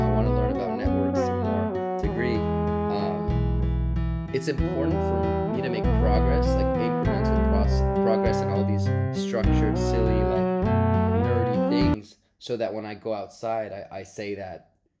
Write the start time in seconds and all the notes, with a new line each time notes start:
Already playing: B1 A3 B3 F#4
0.24 B3
0.50 C#4
0.55 B3 F#4
0.67 A3
0.76 B3
0.83 F#2 B3 C#4
1.13 B3 F#4
1.43 A3 B3
1.71 F#3 F#4
2.03 E2 E3 G#3
2.12 F#3
2.17 G#3
2.35 E3
2.67 E3
2.99 E3
3.28 B1 E3
3.62 E3
3.96 E3
4.28 E3
4.58 E2 E3
4.68 F#3
4.75 E3
4.91 E3 G3
5.23 E3
5.49 A3
5.54 E3 G3
5.66 F#3
5.75 G3
5.84 B1 E3 B3
5.92 A3
6.00 B3
6.15 E3
6.45 E3 C4
6.74 E3 B3
7.05 C2 C3 A3
7.13 G3
7.20 A3
7.36 G3
7.64 C3 G3
7.96 G3
8.25 G2 C3
8.55 G3
8.85 C3
9.15 G3
9.43 B1 B2 D#3
9.75 F#3
10.06 B2
10.36 F#3
10.62 F#2 B2 A3
10.94 F#3
11.09 B3
11.24 B2
11.54 F#3 C4
11.70 D4
11.81 E2 E3